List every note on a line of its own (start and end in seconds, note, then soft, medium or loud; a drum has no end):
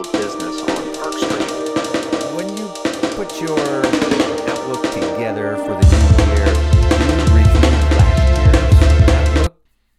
0.00 2.91 D#4 medium
0.00 2.91 G4 medium
0.00 2.91 A#4 medium
0.00 2.91 D5 medium
0.00 5.10 D6 medium
0.04 ride medium
0.14 snare medium
0.22 ride medium
0.40 ride medium
0.58 ride medium
0.68 snare soft
0.76 ride medium
0.94 ride medium
1.04 ride soft
1.12 ride medium
1.22 snare soft
1.30 snare soft
1.30 ride medium
1.40 snare soft
1.48 ride medium
1.66 ride medium
1.76 snare soft
1.84 ride medium
1.94 snare soft
2.03 ride medium
2.13 snare soft
2.21 ride medium
2.39 ride medium
2.49 ride soft
2.57 ride medium
2.75 ride medium
2.85 snare soft
2.93 5.80 D#4 medium
2.93 5.81 G4 medium
2.93 5.81 A#4 medium
2.93 5.80 D5 medium
2.93 ride medium
3.03 snare medium
3.12 ride medium
3.29 ride medium
3.47 ride medium
3.57 snare soft
3.66 ride medium
3.84 snare loud
3.84 ride medium
3.93 snare loud
3.93 ride medium
4.02 snare loud
4.02 ride medium
4.11 snare loud
4.11 ride medium
4.20 snare loud
4.20 ride medium
4.38 ride medium
4.48 snare soft
4.56 ride medium
4.74 ride medium
4.84 snare soft
4.92 ride medium
5.02 snare soft
5.10 swell medium
5.82 7.26 D2 loud
5.82 6.35 F4 loud
5.82 6.35 A4 medium
5.82 6.35 C5 medium
5.82 6.35 E5 loud
5.82 kick loud
5.82 crash medium
5.82 ride medium
5.92 snare medium
6.01 ride medium
6.10 kick loud
6.18 snare loud
6.18 ride medium
6.37 7.25 F4 loud
6.37 7.25 A4 medium
6.37 7.25 C5 medium
6.37 7.25 E5 loud
6.37 ride medium
6.46 snare soft
6.55 ride medium
6.73 kick loud
6.73 ride medium
6.83 ride soft
6.91 snare loud
6.91 ride medium
7.01 snare medium
7.09 snare soft
7.09 ride medium
7.19 snare soft
7.26 8.16 D2 loud
7.26 7.79 F4 loud
7.26 7.79 A4 medium
7.26 7.79 C5 medium
7.26 7.79 E5 loud
7.26 ride medium
7.45 kick medium
7.45 ride medium
7.55 snare soft
7.63 snare loud
7.63 ride medium
7.73 snare soft
7.80 8.69 F4 loud
7.80 8.69 A4 medium
7.80 8.69 C5 medium
7.80 8.69 E5 loud
7.80 ride medium
7.91 snare soft
7.99 kick loud
7.99 ride medium
8.17 8.71 C2 medium
8.17 ride medium
8.27 ride soft
8.36 ride medium
8.45 kick medium
8.54 snare loud
8.54 ride medium
8.71 9.47 D2 loud
8.71 9.24 F4 loud
8.71 9.24 A4 medium
8.71 9.24 C5 medium
8.71 9.24 E5 loud
8.71 kick loud
8.71 ride medium
8.82 snare medium
8.90 ride medium
9.00 kick loud
9.08 snare loud
9.08 ride medium
9.26 9.47 F4 loud
9.26 9.47 A4 medium
9.26 9.47 C5 loud
9.26 9.47 E5 loud
9.26 ride medium
9.36 snare soft